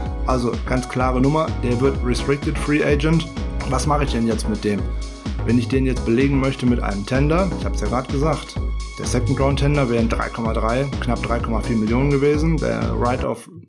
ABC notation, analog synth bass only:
X:1
M:4/4
L:1/16
Q:"Swing 16ths" 1/4=127
K:C#dor
V:1 name="Analog synth bass" clef=bass
B,,,2 B,,, z2 B,,, z2 G,,, z3 G,,3 C,,- | C,,2 C,, z2 C,, z2 =D,, z3 B,,,3 B,,,- | B,,,2 B,,, z2 B,,, z2 G,,, z4 G,,3 | z2 C,, z2 C,, z2 =D,, z3 B,,,3 B,,,- |
B,,,2 B,,, z2 B,,, z2 G,,, z3 G,,3 C,,- | C,,2 C,, z2 C,, z2 =D,, z3 B,,,3 B,,,- | B,,,2 B,,, z2 B,,, z2 G,,, z3 G,,3 C,, |]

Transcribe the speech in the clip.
Also ganz klare Nummer, der wird Restricted Free Agent. Was mache ich denn jetzt mit dem? Wenn ich den jetzt belegen möchte mit einem Tender, ich habe es ja gerade gesagt, der Second Round Tender wären 3,3, knapp 3,4 Millionen gewesen. Der Right of